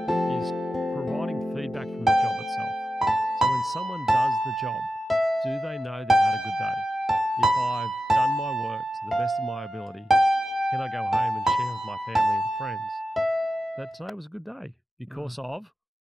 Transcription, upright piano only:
0.08 1.38 A5 medium
2.07 3.04 G5 loud
3.01 3.08 B5 medium
3.07 3.42 A5 loud
3.41 4.10 B5 loud
4.08 5.12 A5 loud
5.10 5.81 E5 medium
6.10 7.13 G5 loud
7.09 7.44 A5 loud
7.43 8.12 B5 loud
8.10 9.14 A5 loud
9.11 9.83 F5 medium
10.11 11.15 G5 loud
11.13 11.47 A5 loud
11.47 12.16 B5 loud
12.15 13.12 A5 loud
13.16 13.87 E5 medium

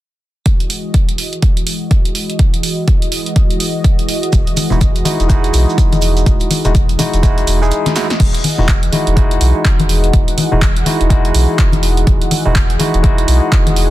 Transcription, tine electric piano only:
4.71 4.78 G#3 medium
4.71 4.79 D#4 medium
4.71 4.79 E4 medium
4.71 4.79 F#4 medium
5.05 5.27 G#3 medium
5.05 5.27 D#4 medium
5.05 5.27 E4 medium
5.05 5.28 F#4 medium
5.28 6.61 G#3 medium
5.28 6.61 D#4 medium
5.28 6.62 E4 medium
5.28 6.62 F#4 medium
6.64 6.72 G#3 medium
6.64 6.72 D#4 medium
6.64 6.72 E4 medium
6.64 6.72 F#4 medium
6.98 7.21 G#3 medium
6.98 7.21 D#4 medium
6.98 7.21 E4 medium
6.98 7.21 F#4 medium
7.23 7.59 G#3 medium
7.23 7.59 D#4 medium
7.23 7.59 E4 medium
7.23 7.59 F#4 medium
7.61 7.93 G#3 medium
7.61 7.93 D#4 medium
7.61 7.94 E4 medium
7.61 7.94 G#4 medium
7.95 8.06 G#3 medium
7.95 8.06 D#4 medium
7.95 8.07 E4 medium
7.95 8.07 F#4 medium
8.58 8.66 G#3 medium
8.58 8.66 D#4 medium
8.58 8.66 E4 medium
8.58 8.66 F#4 medium
8.92 9.14 G#3 medium
8.92 9.14 D#4 medium
8.92 9.15 E4 medium
8.92 9.15 F#4 medium
9.16 10.48 G#3 medium
9.16 10.49 D#4 medium
9.16 10.49 E4 medium
9.16 10.49 F#4 medium
10.52 10.59 G#3 medium
10.52 10.59 D#4 medium
10.52 10.59 E4 medium
10.52 10.60 F#4 medium
10.86 11.08 G#3 medium
10.86 11.08 D#4 medium
10.86 11.08 E4 medium
10.86 11.08 F#4 medium
11.09 12.42 G#3 medium
11.09 12.42 D#4 medium
11.09 12.42 E4 medium
11.09 12.43 F#4 medium
12.45 12.53 G#3 medium
12.45 12.53 D#4 medium
12.45 12.53 E4 medium
12.45 12.53 F#4 medium
12.79 13.01 G#3 medium
12.79 13.01 D#4 medium
12.79 13.02 E4 medium
12.79 13.02 F#4 medium
13.03 13.90 G#3 medium
13.03 13.90 D#4 medium
13.03 13.90 E4 medium
13.03 13.90 F#4 medium

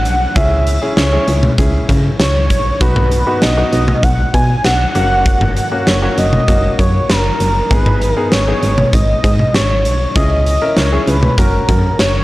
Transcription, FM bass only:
0.05 0.27 B1 medium
0.36 0.79 C#2 loud
0.97 1.19 C#2 loud
1.28 1.49 C#2 loud
1.58 1.80 C#2 loud
1.89 2.10 C#3 medium
2.20 2.52 C#2 loud
2.50 2.72 A#1 medium
2.81 3.24 B1 loud
3.42 3.64 B1 loud
3.73 3.94 B1 loud
4.03 4.25 B1 loud
4.34 4.55 B2 medium
4.65 4.86 B1 loud
4.95 5.59 F#1 loud
5.87 6.08 F#1 loud
6.18 6.39 F#1 loud
6.48 6.70 F#1 loud
6.79 7.00 F#2 medium
7.10 7.31 F#1 loud
7.40 7.62 F#1 medium
7.71 8.14 G#1 loud
8.32 8.53 G#1 loud
8.63 8.84 G#1 loud
8.93 9.15 G#1 loud
9.24 9.45 G#2 loud
9.54 9.86 G#1 loud
9.85 10.06 B1 medium
10.16 10.59 C#2 loud
10.77 10.98 C#2 loud
11.07 11.29 C#2 loud
11.38 11.59 F#1 loud
11.69 11.90 F#2 loud
11.99 12.21 F#1 medium

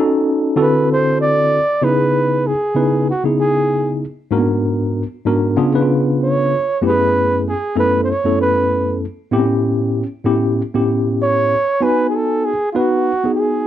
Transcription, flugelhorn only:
0.61 0.88 B4 medium
0.92 1.20 C5 medium
1.21 1.86 D5 loud
1.84 2.48 B4 medium
2.47 3.08 G#4 medium
3.10 3.23 F#4 medium
3.40 3.98 G#4 medium
6.23 6.80 C#5 loud
6.85 7.42 B4 loud
7.48 7.76 G#4 medium
7.79 8.01 B4 medium
8.04 8.12 C5 medium
8.11 8.40 C#5 loud
8.41 8.98 B4 medium
11.22 11.85 C#5 loud
11.83 12.08 B4 medium
12.09 12.17 G#4 medium
12.15 12.47 A4 medium
12.45 12.70 G#4 medium
12.72 12.79 F4 medium
12.77 13.33 F#4 loud
13.35 13.41 G4 medium
13.40 13.67 G#4 medium

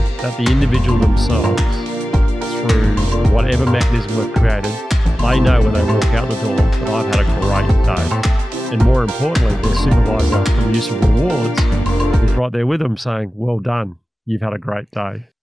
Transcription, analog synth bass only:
0.61 0.71 G1 medium
0.74 1.10 F1 medium
1.16 1.27 G1 medium
1.30 1.41 D2 medium
1.44 1.54 G2 medium
2.14 2.24 G1 loud
2.83 2.94 G1 medium
2.97 3.33 F1 medium
3.39 3.49 G1 medium
3.52 3.63 D2 medium
3.66 3.77 G2 medium
4.36 4.46 A1 loud
5.05 5.16 A1 medium
5.19 5.55 G1 medium
5.61 5.71 A1 medium
5.75 5.85 E2 medium
5.89 5.99 A2 medium
6.58 6.69 A1 medium
7.28 7.38 A1 medium
7.42 7.78 G1 medium
7.83 7.94 A1 medium
7.97 8.08 E2 medium
8.11 8.21 A2 medium
8.81 8.91 G1 loud
9.50 9.60 G1 medium
9.64 10.00 F1 medium
10.05 10.16 G1 medium
10.19 10.30 D2 medium
10.33 10.43 G2 medium
11.03 11.13 G1 medium
11.72 11.82 G1 medium
11.86 12.22 F1 medium
12.28 12.38 G1 loud

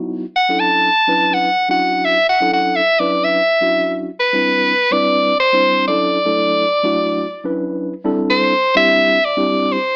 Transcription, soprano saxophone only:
0.36 0.61 F#5 medium
0.60 1.35 A5 loud
1.34 1.70 F#5 medium
1.71 2.06 F#5 medium
2.05 2.28 E5 medium
2.29 2.51 F#5 medium
2.53 2.78 F#5 medium
2.76 3.01 E5 medium
2.99 3.26 D5 medium
3.24 3.96 E5 medium
4.20 4.94 B4 medium
4.92 5.39 D5 loud
5.40 5.85 C5 medium
5.88 7.52 D5 medium
8.30 8.74 C5 medium
8.77 9.27 E5 loud
9.25 9.74 D5 medium
9.72 9.95 C5 medium

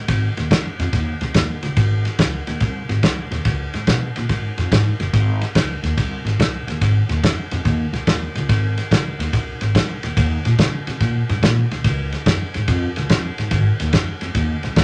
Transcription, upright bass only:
0.08 0.27 G#1 medium
0.37 0.47 D#2 medium
0.51 0.70 F#2 medium
0.79 0.89 F2 medium
0.93 1.12 D#2 medium
1.21 1.31 C2 medium
1.34 1.54 D#2 medium
1.63 1.72 C#2 medium
1.77 2.05 G#1 medium
2.19 2.38 C#2 medium
2.47 2.57 D#2 medium
2.61 2.80 C2 medium
2.89 2.99 G#1 medium
3.03 3.22 C2 medium
3.31 3.41 D#2 medium
3.46 3.65 C#2 medium
3.74 3.83 G#2 medium
3.88 4.07 B2 medium
4.17 4.26 A#2 medium
4.29 4.48 G#2 medium
4.58 4.67 F2 medium
4.72 4.91 G#2 medium
5.00 5.09 F#1 medium
5.14 5.42 G#1 medium
5.56 5.75 C#2 medium
5.83 5.92 D#2 medium
5.98 6.17 C2 medium
6.25 6.34 G#1 medium
6.40 6.59 C2 medium
6.67 6.77 D#2 medium
6.82 7.01 G#1 loud
7.09 7.19 D#2 medium
7.24 7.43 F#2 medium
7.52 7.61 F2 medium
7.65 7.84 D#2 medium
7.93 8.03 C2 medium
8.07 8.26 D#2 medium
8.35 8.45 C#2 medium
8.49 8.78 G#1 medium
8.92 9.10 C#2 medium
9.19 9.28 D#2 medium
9.34 9.52 C2 medium
9.61 9.71 G#1 medium
9.75 9.94 C2 medium
10.04 10.13 D#2 medium
10.17 10.36 D#2 medium
10.45 10.55 A#2 medium
10.59 10.78 C#3 medium
10.87 10.97 C3 medium
11.01 11.20 A#2 medium
11.29 11.38 G2 loud
11.42 11.61 A#2 medium
11.72 11.81 C2 medium
11.85 12.13 C#2 medium
12.26 12.45 F#2 medium
12.56 12.64 G#2 medium
12.68 12.87 F2 loud
12.97 13.06 C#2 medium
13.10 13.29 F2 medium
13.38 13.52 G#2 medium
13.51 13.70 G#1 loud
13.80 13.89 D#2 medium
13.93 14.12 F#2 medium
14.22 14.31 F2 medium
14.35 14.54 D#2 medium
14.64 14.73 C2 medium
14.77 14.84 D#2 medium

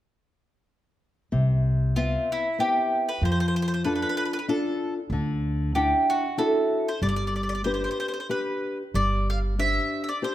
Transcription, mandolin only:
1.96 2.31 F4 medium
2.32 2.60 E4 medium
2.60 3.09 G4 medium
3.09 3.23 B4 medium
3.25 3.30 C5 medium
3.32 3.39 C5 medium
3.40 3.47 C5 medium
3.48 3.55 C5 medium
3.56 3.61 C5 medium
3.62 3.67 C5 medium
3.68 3.73 C5 medium
3.74 3.81 C5 medium
3.84 3.92 B4 medium
3.95 4.01 B4 medium
4.02 4.08 B4 medium
4.09 4.16 B4 medium
4.17 4.23 B4 medium
4.25 4.31 B4 medium
4.33 4.38 B4 medium
4.39 4.45 B4 medium
4.49 4.93 A4 medium
5.75 6.06 G4 medium
6.10 6.36 F#4 medium
6.38 6.88 A4 medium
6.88 7.01 C5 medium
7.03 7.07 D5 medium
7.09 7.15 D5 medium
7.16 7.24 D5 medium
7.27 7.33 D5 medium
7.36 7.41 D5 medium
7.43 7.48 D5 soft
7.49 7.54 D5 medium
7.55 7.61 D5 medium
7.64 7.73 C5 medium
7.74 7.81 C5 medium
7.84 7.90 C5 medium
7.91 7.98 C5 medium
8.00 8.06 C5 medium
8.08 8.12 C5 medium
8.14 8.19 C5 medium
8.20 8.26 C5 soft
8.31 8.77 B4 medium
8.95 9.27 D5 medium
9.30 9.38 F5 medium
9.59 10.03 E5 medium
10.04 10.08 E5 medium
10.09 10.22 D5 medium
10.24 10.34 C5 medium

